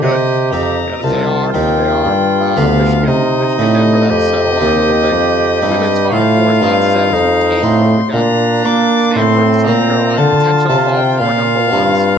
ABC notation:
X:1
M:3/4
L:1/16
Q:1/4=59
K:Cdor
V:1 name="Violin"
e2 b2 a2 g4 f2 | e12 | [K:Fmix] f6 c'2 b2 d'2 | c'2 b2 a2 a g f4 |]
V:2 name="Oboe"
G2 z2 F8 | E4 G8 | [K:Fmix] F4 E2 z2 D4 | C4 F4 F4 |]
V:3 name="Harpsichord"
z2 [CEG]4 [CEG]2 z2 [=B,FG]2 | z2 [CEG]4 [CEG]4 [CEG]2 | [K:Fmix] z2 [CEF]4 [CEF]2 z2 [B,DF]2 | z2 [CF]4 [CF]4 [CF]2 |]
V:4 name="Harpsichord" clef=bass
C,2 F,,2 C,,2 E,,2 G,,2 D,,2 | C,2 A,,2 F,,2 E,,2 F,,2 G,,2 | [K:Fmix] A,,2 G,,2 F,,2 A,,2 B,,2 z2 | A,,2 B,,2 D,2 C,2 B,,2 G,,2 |]
V:5 name="Bassoon" clef=bass
C,2 F,,2 C,,2 E,,2 G,,2 D,,2 | C,2 A,,2 F,,2 E,,2 F,,2 G,,2 | [K:Fmix] A,,2 G,,2 F,,2 A,,2 B,,2 B,2 | A,,2 B,,2 D,2 C,2 B,,2 G,,2 |]